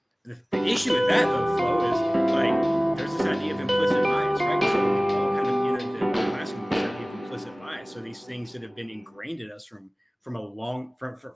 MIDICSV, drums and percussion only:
0, 0, Header, 1, 2, 480
1, 0, Start_track
1, 0, Key_signature, 1, "major"
1, 0, Tempo, 350672
1, 713, Time_signature, 4, 2, 24, 8
1, 12611, End_track
2, 0, Start_track
2, 0, Title_t, "Drums"
2, 726, Note_on_c, 9, 46, 36
2, 863, Note_off_c, 9, 46, 0
2, 1031, Note_on_c, 9, 36, 49
2, 1168, Note_off_c, 9, 36, 0
2, 1196, Note_on_c, 9, 42, 43
2, 1333, Note_off_c, 9, 42, 0
2, 1498, Note_on_c, 9, 46, 29
2, 1635, Note_off_c, 9, 46, 0
2, 1678, Note_on_c, 9, 46, 35
2, 1815, Note_off_c, 9, 46, 0
2, 2151, Note_on_c, 9, 42, 42
2, 2288, Note_off_c, 9, 42, 0
2, 2459, Note_on_c, 9, 46, 30
2, 2596, Note_off_c, 9, 46, 0
2, 2637, Note_on_c, 9, 46, 36
2, 2774, Note_off_c, 9, 46, 0
2, 3115, Note_on_c, 9, 42, 46
2, 3252, Note_off_c, 9, 42, 0
2, 3594, Note_on_c, 9, 46, 35
2, 3731, Note_off_c, 9, 46, 0
2, 4079, Note_on_c, 9, 42, 43
2, 4216, Note_off_c, 9, 42, 0
2, 4562, Note_on_c, 9, 46, 34
2, 4699, Note_off_c, 9, 46, 0
2, 5043, Note_on_c, 9, 42, 45
2, 5180, Note_off_c, 9, 42, 0
2, 5347, Note_on_c, 9, 46, 30
2, 5484, Note_off_c, 9, 46, 0
2, 5513, Note_on_c, 9, 46, 37
2, 5650, Note_off_c, 9, 46, 0
2, 6011, Note_on_c, 9, 42, 45
2, 6148, Note_off_c, 9, 42, 0
2, 6310, Note_on_c, 9, 51, 52
2, 6314, Note_on_c, 9, 38, 66
2, 6447, Note_off_c, 9, 51, 0
2, 6451, Note_off_c, 9, 38, 0
2, 6966, Note_on_c, 9, 42, 45
2, 7103, Note_off_c, 9, 42, 0
2, 7450, Note_on_c, 9, 46, 35
2, 7587, Note_off_c, 9, 46, 0
2, 7928, Note_on_c, 9, 42, 43
2, 8065, Note_off_c, 9, 42, 0
2, 8406, Note_on_c, 9, 38, 65
2, 8407, Note_on_c, 9, 36, 75
2, 8543, Note_off_c, 9, 38, 0
2, 8544, Note_off_c, 9, 36, 0
2, 9192, Note_on_c, 9, 38, 68
2, 9192, Note_on_c, 9, 49, 72
2, 9194, Note_on_c, 9, 36, 83
2, 9329, Note_off_c, 9, 38, 0
2, 9329, Note_off_c, 9, 49, 0
2, 9331, Note_off_c, 9, 36, 0
2, 12611, End_track
0, 0, End_of_file